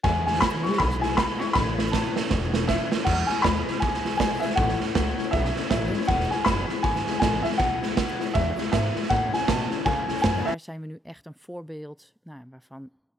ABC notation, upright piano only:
X:1
M:4/4
L:1/8
Q:"Swing" 1/4=159
K:E
V:1 name="Upright piano"
g g b c' b g b c' | b2 a2 z2 e2 | f g b2 g2 g e | f4 e2 e2 |
f g b2 g2 g e | f4 e2 e2 | f g a2 g2 g e |]